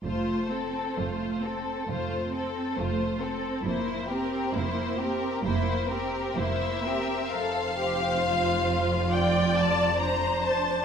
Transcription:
<<
  \new Staff \with { instrumentName = "Violin section" } { \time 4/4 \key f \major \tempo 4 = 67 << { r1 | r2. e''4 | f''2 g''8 a''8 bes''8 a''8 | } \\ { c''8 a'8 c''8 a'8 c''8 a'8 c''8 a'8 | c''8 bes'8 c''8 bes'8 c''8 bes'8 c''8 bes'8 | r1 | } >> }
  \new Staff \with { instrumentName = "Violin section" } { \time 4/4 \key f \major << { f'8 a'8 f'8 a'8 f'8 a'8 f'8 a'8 | e'8 g'8 e'8 g'8 e'8 g'8 e'8 g'8 | c''2 d''4 c''4 | } \\ { r1 | r1 | a'8 g'8 f'2 d'4 | } >> }
  \new Staff \with { instrumentName = "Viola section" } { \time 4/4 \key f \major a8 c'8 a8 c'8 a8 c'8 a8 c'8 | bes8 c'8 bes8 c'8 bes8 c'8 bes8 c'8 | r2 d''4 c''4 | }
  \new Staff \with { instrumentName = "Cello section" } { \clef bass \time 4/4 \key f \major f,4 f,4 f,4 f,4 | f,4 f,4 f,4 f,4 | f,1 | }
  \new Staff \with { instrumentName = "Double bass section" } { \clef bass \time 4/4 \key f \major f,,4 f,,4 f,,4 f,,4 | f,,4 f,,4 f,,4 f,,4 | f,,1 | }
>>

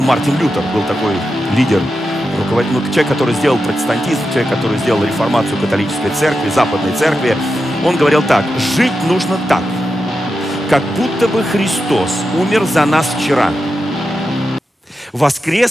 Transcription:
\new Staff \with { instrumentName = "Distorted electric guitar" } { \time 4/4 \key d \mixolydian \tempo 4 = 164 <d fis a d' fis'>8 <a d' fis'>8 <fis a d' fis'>8 <a d' fis'>4 <a d' fis'>8 <d fis a d' fis'>8 <c e g e' g'>8 | <c e g e' g'>8 <g e' g'>8 <e g e' g'>8 <g e' g'>8 <g, d g b d' g'>8 <g b d' g'>8 <g, d g b d' g'>4 | <d fis a d' fis'>8 <a d' fis'>8 <fis a d' fis'>8 <a d' fis'>4 <a d' fis'>8 <d fis a d' fis'>8 <c e g e' g'>8 | <c e g e' g'>8 <g e' g'>8 <e g e' g'>8 <g e' g'>8 <g, d g b d' g'>8 <g b d' g'>8 <g, d g b d' g'>4 |
<d a d' fis'>8 <a d' fis'>8 <d a d' fis'>8 <a d' fis'>4 <a d' fis'>8 <d a d' fis'>8 <c e g c' g'>8 | <c e g c' g'>8 <g c' g'>8 <e g c' g'>8 <g c' g'>4 <g c' g'>8 <c e g c' g'>4 | <b, fis b d' fis'>2.~ <b, fis b d' fis'>8 <b, fis b d' fis'>8 | <g, d g bes d' g'>2 <e, b, e g e' g'>2 |
<b, fis b d' fis'>2.~ <b, fis b d' fis'>8 <b, fis b d' fis'>8 | <g, d g bes d' g'>2 <e, b, e g b g'>4 <c e g c' g'>4 | }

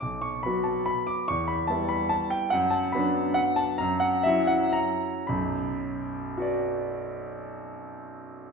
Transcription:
<<
  \new Staff \with { instrumentName = "Grand piano" } { \time 3/4 \key b \minor \tempo 4 = 139 << { d'''8 cis'''8 b''8 a''8 b''8 d'''8 | cis'''8 b''8 a''8 b''8 a''8 g''8 | fis''8 a''8 b''4 fis''8 a''8 | ais''8 fis''8 e''8 fis''8 ais''4 |
b''2.~ | b''2. | } \\ { r2. | r2. | r2. | r2. |
r2 <fis' b' d''>4~ | <fis' b' d''>2. | } >> }
  \new Staff \with { instrumentName = "Grand piano" } { \clef bass \time 3/4 \key b \minor b,,4 <fis b fis'>2 | e,4 <g b e'>2 | fis,4 <fis b d'>2 | fis,4 <fis cis' e'>2 |
<b,, fis,>2.~ | <b,, fis,>2. | }
>>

